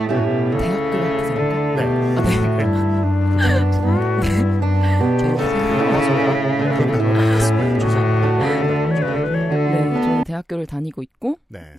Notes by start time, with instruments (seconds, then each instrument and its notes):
Already playing: steel-string acoustic guitar A2, cello A3
0.09 cello B2, steel-string acoustic guitar A3 C#4 E4, recorder G4
0.17 cello A2, recorder F#4
0.24 cello B2, recorder G4
0.52 steel-string acoustic guitar D2, cello C#3, recorder A4
0.93 steel-string acoustic guitar A3 E4
1.35 cello D3, steel-string acoustic guitar D4, recorder A4
1.76 cello B2, steel-string acoustic guitar A3, recorder G4
2.17 steel-string acoustic guitar E4, recorder F#4
2.22 cello A2
2.60 cello G2, steel-string acoustic guitar D4, recorder E4
3.03 cello F#2, recorder D4
3.43 steel-string acoustic guitar B3 D4
3.83 cello A2, steel-string acoustic guitar B3, recorder F#4
4.21 cello G2, recorder E4
4.60 cello F#2, recorder D4, steel-string acoustic guitar D4
5.00 cello B2, steel-string acoustic guitar B3, recorder G4
5.37 steel-string acoustic guitar A2, cello C#3, recorder A4
5.79 steel-string acoustic guitar A3 C#4 E4
6.20 steel-string acoustic guitar C#4
6.59 cello D3, steel-string acoustic guitar A3
6.64 recorder B4
6.70 cello C#3, recorder A4
6.78 cello B2, recorder G4
6.88 cello C#3, recorder A4
6.97 cello A2, steel-string acoustic guitar E4, recorder E4
7.41 steel-string acoustic guitar C#4
7.59 cello B2, recorder G4
7.77 steel-string acoustic guitar D2, cello A2
7.82 recorder F#4
8.22 steel-string acoustic guitar A3 D4 F#4
8.40 cello C#3
8.45 recorder A4
8.61 cello D3, steel-string acoustic guitar D4
8.68 recorder A4
8.87 cello E3
8.91 recorder C#5
8.97 cello D3
9.02 cello C#3, recorder B4
9.08 steel-string acoustic guitar A3
9.13 cello D3, recorder A4
9.23 cello E3, recorder B4
9.34 recorder C#5
9.40 cello E3
9.46 cello D3, recorder C#5
9.52 steel-string acoustic guitar F#4, recorder A4
9.92 cello B3, steel-string acoustic guitar D4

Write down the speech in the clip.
대학교 학부생인가? 네. 아, 네. 그렇게 부릅니다. 저도 학부를 나와서야 그런 단어를 알았습니다. 죄송합니다. 어른 단어죠. 네. 네, 저는 대학교를 다니고 있고 네.